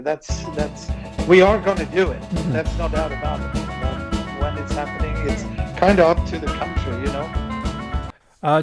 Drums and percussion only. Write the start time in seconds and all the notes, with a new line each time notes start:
0.29 kick, snare
0.44 snare
0.52 snare
0.59 kick, snare, hi-hat pedal
0.74 snare
0.81 snare
0.89 kick, snare
1.04 snare
1.11 snare
1.18 kick, snare, hi-hat pedal
1.33 snare
1.47 kick, snare
1.63 snare
1.70 snare
1.76 kick, snare, hi-hat pedal
1.92 snare
1.99 snare
2.06 kick, snare
2.21 snare
2.29 snare
2.36 kick, snare, hi-hat pedal
2.51 snare
2.65 kick, snare, crash
2.81 snare
2.95 kick, snare, hi-hat pedal
3.10 snare
3.25 kick, snare
3.33 snare
3.40 snare
3.54 kick, snare, hi-hat pedal
3.69 snare
3.83 kick, snare
3.91 snare
3.98 snare
4.12 kick, snare, hi-hat pedal
4.27 snare
4.41 kick, snare
4.56 snare
4.71 kick, snare, hi-hat pedal
4.85 snare
4.99 kick, snare
5.15 snare
5.28 kick, snare, hi-hat pedal
5.43 snare
5.58 kick, snare
5.66 snare
5.73 snare
5.88 kick, snare, hi-hat pedal
6.03 snare
6.17 kick, snare
6.32 snare
6.47 kick, snare, hi-hat pedal
6.62 snare
6.76 kick, snare
6.84 snare
6.91 snare
7.06 kick, snare, hi-hat pedal
7.21 snare
7.35 kick, snare
7.50 snare
7.64 kick, snare, hi-hat pedal
7.80 snare
7.94 kick, snare
8.02 snare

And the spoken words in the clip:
That's that's we are going to do it. Mm-hmm. That's no doubt about it. But when it's happening, it's kind of up to the country, you know. Uh,